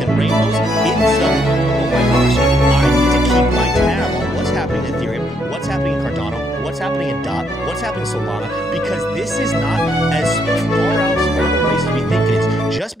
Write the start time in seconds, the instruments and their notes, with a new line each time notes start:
0.06 double bass section A1, cello section A2, timpani A2, bassoon A3, viola section C#4 A4, clarinet E5
0.18 viola section E4 C#5
0.29 bassoon A3, viola section C#4 A4, french horn section D4, violin section D5 D6, flute section B5
0.33 clarinet E5
0.42 viola section E4 C#5
0.52 bassoon A3, viola section C#4 A4, french horn section C#4, violin section C#5 C#6, clarinet E5, flute section A5
0.63 french horn section B3, viola section E4 C#5, violin section B4 B5, flute section G#5
0.76 bassoon A3, viola section C#4 A4, clarinet E5
0.86 viola section E4 C#5
0.97 double bass section C#2, cello section C#3, bassoon A3, french horn section A3, viola section C#4 A4, violin section A4 A5, clarinet E5, flute section E5
1.10 viola section E4 C#5
1.21 french horn section F#3, bassoon A3, viola section C#4 A4, violin section F#4 F#5, flute section D5, clarinet E5
1.32 viola section E4 C#5
1.43 french horn section E3, bassoon A3, viola section C#4 A4, violin section E4 E5, flute section C#5, clarinet E5
1.56 viola section E4 C#5
1.68 bassoon A3, viola section C#4 A4, clarinet E5
1.79 viola section E4 C#5
1.90 double bass section B1, cello section B2, bassoon E3, french horn section G#3, viola section D4 B4, violin section G#4 G#5, clarinet D5, flute section E5
2.01 viola section E4 G#4
2.12 bassoon E3, viola section D4 B4, french horn section E4, clarinet D5, violin section E5 E6, flute section C#6
2.24 viola section E4 G#4
2.35 double bass section C#2, cello section C#3, bassoon E3, french horn section C#4, viola section C#4 A4, clarinet A4, violin section C#5 C#6, flute section A5
2.48 viola section E4 C#5
2.58 bassoon E3, viola section C#4 A4, french horn section C#4, clarinet A4, violin section C#5 C#6, flute section A5
2.70 viola section E4 C#5
2.81 double bass section B1, cello section B2, bassoon F#3, viola section D4 F#4, french horn section D4, clarinet B4, violin section D5 D6, flute section B5
2.92 viola section B3 D4
3.03 bassoon F#3, viola section D4 F#4, clarinet B4
3.16 viola section B3 D4
3.27 bassoon F#3, french horn section B3, viola section D4 F#4, violin section B4 B5, clarinet B4, flute section F#5
3.38 viola section B3 D4
3.49 bassoon F#3, french horn section A3, viola section D4 F#4, violin section A4 A5, clarinet B4, flute section F#5
3.62 viola section B3 D4
3.74 double bass section E1, cello section E2, timpani E2, bassoon E3, french horn section G#3, viola section G#3 E4, violin section G#4 G#5, clarinet B4, flute section E5
3.85 viola section B3 G#4
3.97 bassoon E3, french horn section F#3, viola section G#3 E4, violin section F#4 F#5, clarinet B4, flute section D5
4.09 viola section B3 G#4
4.20 double bass section F#1, cello section F#2, french horn section E3, bassoon F#3, viola section F#3 D4, violin section E4 E5, clarinet A4, flute section C#5
4.31 french horn section D3, viola section A3 F#4, violin section D4 D5, flute section B4
4.45 viola section F#3 D4, bassoon F#3, clarinet A4
4.56 viola section A3 F#4
4.67 double bass section E1, cello section E2, timpani E2, french horn section C#3, bassoon E3, violin section C#4 C#5, viola section C#4 E4, flute section A4, clarinet A4
4.80 viola section A3 C#4
4.92 bassoon E3, viola section C#4 E4, clarinet A4
5.04 viola section A3 C#4
5.15 bassoon E3, viola section B3 E4 G#4, violin section G#4, clarinet G#4
5.29 viola section G#3 G#4
5.39 bassoon E3, viola section B3 E4 B4, violin section B4, clarinet B4
5.52 viola section G#3 G#4
5.62 double bass section C#2, timpani A2, cello section C#3, bassoon C#3, french horn section C#4, flute section C#5, violin section C#5, clarinet C#5, viola section C#5
6.09 double bass section E2, cello section E3, bassoon E3, french horn section E4, viola section E5, flute section E5, violin section E5, clarinet E5
6.31 double bass section D2, cello section D3, bassoon D3, french horn section D4, violin section D5, clarinet D5, flute section D5, viola section D5
6.53 double bass section C#2, cello section C#3, bassoon C#3, clarinet C#5, violin section C#5, flute section C#5, viola section C#5
6.57 french horn section C#4, violin section C#5
6.78 double bass section C#2, cello section C#3, bassoon C#3, french horn section C#4, clarinet C#5, viola section C#5, flute section C#5, violin section C#5
7.23 double bass section E2, cello section E3, bassoon E3, french horn section E4, violin section E5, viola section E5, clarinet E5, flute section E5
7.46 double bass section B1, cello section B2, bassoon F#3, french horn section F#3 D4, violin section D5 D6, viola section D5, clarinet D5, flute section D6
7.59 viola section C#5, violin section C#5, clarinet C#5
7.93 double bass section A1, cello section A2, bassoon F#3, clarinet B4, viola section B4, violin section B4 D6, flute section D6
8.17 viola section A4, violin section A4, clarinet A4
8.38 double bass section G#1, cello section G#2, bassoon E3, french horn section E3, viola section B4, violin section B4 E6, clarinet B4, flute section D6
8.51 clarinet C#5, viola section C#5, violin section C#5
8.84 bassoon E3, clarinet B4, viola section B4, violin section B4 E6, flute section D6
9.30 double bass section A1, cello section A2, bassoon E3, french horn section E3 C#4, viola section C#5, clarinet C#5, violin section C#5 E6, flute section C#6
9.52 bassoon E3, violin section E5, clarinet E5, viola section E5, flute section C#6
9.76 double bass section E1, cello section E2, french horn section E3 D4, bassoon E3, violin section G#5 D6, viola section G#5, clarinet G#5, flute section D6
9.88 clarinet F#5, violin section F#5, viola section F#5
10.00 bassoon E3, flute section D6
10.22 double bass section A1, cello section A2, timpani A2, bassoon E3, french horn section E3 C#4, clarinet E5, violin section E5 C#6, viola section E5, flute section C#6
10.46 bassoon E3, viola section D5, clarinet D5, violin section D5, flute section C#6
10.69 french horn section E3 C#4, bassoon E3, violin section A4 C#6, viola section A4, clarinet A4, flute section C#6
10.92 bassoon E3, clarinet C#5, violin section C#5, viola section C#5, flute section C#6
11.14 cello section D2, double bass section D2, french horn section F#3 D4, bassoon F#3, clarinet D5, violin section D5 D6, viola section D5, flute section D6
11.39 bassoon F#3, clarinet B4, viola section B4, violin section B4, flute section D6
11.62 double bass section E1, cello section E2, french horn section G#3 D4, bassoon G#3, flute section D6, violin section D6
11.86 bassoon G#3, violin section G#4, clarinet G#4, viola section G#4, flute section D6
12.09 double bass section A1, cello section A2, timpani A2, french horn section A3 C#4, bassoon A3, violin section A4 C#6, viola section A4, clarinet A4, flute section C#6
12.35 bassoon A3, flute section C#6
12.58 bassoon A3, flute section C#6, violin section D6